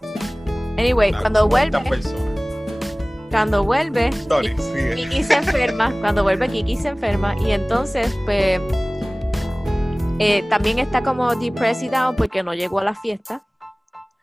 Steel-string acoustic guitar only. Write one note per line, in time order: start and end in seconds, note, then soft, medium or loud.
0.03 0.17 D5 medium
0.17 0.48 E5 loud
0.48 1.70 G#4 medium
2.05 2.34 A4 medium
2.37 3.02 C#5 medium
3.00 3.31 B4 medium
3.32 4.23 A4 medium
4.59 4.91 C#5 medium
4.92 5.55 E5 loud
5.56 5.84 D5 medium
5.87 6.77 C#5 medium
7.13 7.44 B4 medium
7.45 8.09 C#5 medium
8.09 8.40 B4 medium
8.41 8.72 C#5 loud
8.73 9.35 E5 loud
9.36 9.67 E5 medium
9.68 9.99 G#4 medium
9.99 10.22 B4 medium
10.23 10.29 B4 medium
10.30 10.79 A4 medium
10.79 11.52 G#4 medium
11.57 11.88 E5 loud
11.88 12.17 D5 medium
12.20 12.26 C#5 loud